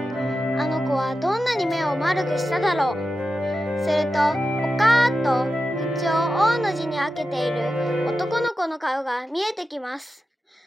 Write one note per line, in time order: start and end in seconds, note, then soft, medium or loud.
0.00 0.16 B2 medium
0.00 0.14 G3 medium
0.00 0.12 D4 medium
0.00 0.14 D5 medium
0.14 1.36 C3 soft
0.14 1.30 G3 soft
0.14 1.33 C4 soft
0.14 0.84 E5 medium
1.54 2.92 D3 medium
1.54 2.91 F3 medium
1.54 2.91 D4 medium
1.54 1.77 F5 medium
1.78 1.99 D5 medium
2.00 2.13 D5 medium
2.15 2.24 C5 medium
2.24 2.47 B4 medium
2.48 2.71 A4 medium
2.71 2.84 A4 medium
2.83 3.17 B4 medium
2.94 4.31 G2 medium
2.94 4.31 G3 medium
2.94 4.35 D4 soft
3.17 3.40 C5 medium
3.40 3.55 D5 medium
3.54 3.64 E5 medium
3.65 4.01 C5 medium
4.00 4.10 D5 medium
4.11 4.36 E5 medium
4.33 5.72 C3 medium
4.33 5.02 G3 medium
4.33 5.03 E4 medium
4.33 4.60 G5 medium
4.59 4.81 E5 medium
4.81 4.86 E5 medium
4.95 5.06 D5 medium
5.03 5.73 G3 medium
5.03 5.73 E4 medium
5.03 5.51 C5 medium
5.52 5.75 E5 medium
5.73 6.93 D3 medium
5.73 6.90 F3 medium
5.73 6.93 F4 medium
5.73 6.44 D5 medium
7.15 8.48 D3 medium
7.15 8.48 F3 medium
7.15 8.48 F4 medium
7.15 7.21 F5 medium
7.39 7.62 D5 medium
7.62 7.68 D5 medium
7.75 7.85 C5 medium
7.85 8.09 B4 medium
8.08 8.31 A4 medium
8.31 8.42 A4 medium
8.43 8.48 B4 medium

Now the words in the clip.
あの子はどんなに目を丸くしただろう。すると、ポカーっと口を O の字に開けている男の子の顔が見えてきます。